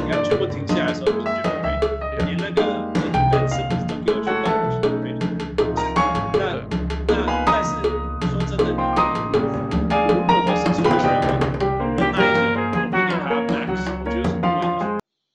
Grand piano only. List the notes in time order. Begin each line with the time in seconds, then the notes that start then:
Already playing: A#3 D4 D#4 F4
0.13 D5
0.69 A#3 D4 D#4 F4 D#5
1.07 G#3 A#3 E4
1.26 E5
1.45 D#5
1.64 E5
2.01 D#5
2.57 G3 G#3 A#3 D#4 F5
3.14 G5
3.33 D#5
3.51 F5
4.07 G#3 A3 E4
4.27 F#4 A4 C#5 F#5
4.46 A4 E5 F#5 A5
4.83 A3 C#4 D#4
5.58 C3 F3 D#4
5.77 A#4 A#5
5.96 C#5 F5 G#5 C#6
7.08 F3 A#3 B3 D#4
7.28 B4 F5 G#5 B5
7.47 D#5 A#5 B5 D#6
8.58 F3 A#3 C4 D#4
8.78 C5 F5 G5 C6
8.93 D6
8.97 D#5 A#5 C6 D#6
9.34 G3 A#3 C#4
9.91 G#4 D5 F5 G#5
10.09 F3 G#3 C4
10.29 A#4 A#5
10.48 G#4 D5 F5 G#5
10.84 D#3 F3 B3 B4 F5 G5 B5
11.04 G4 D5 D#5 G5
11.61 G3 G4 G5
11.80 A#3 A#4 C5
12.17 G3 G4 G5
12.36 A#3 A#4 C5
12.55 A#3 A#4 C5
12.93 F#3 F#4 F#5
13.30 A#3 A#4 C#5
13.68 F#3 F#4 F#5
14.06 A#3 A#4 C#5
14.43 F3 F4 F5
14.62 F3 F4 F5
14.81 G#3 G#4 C5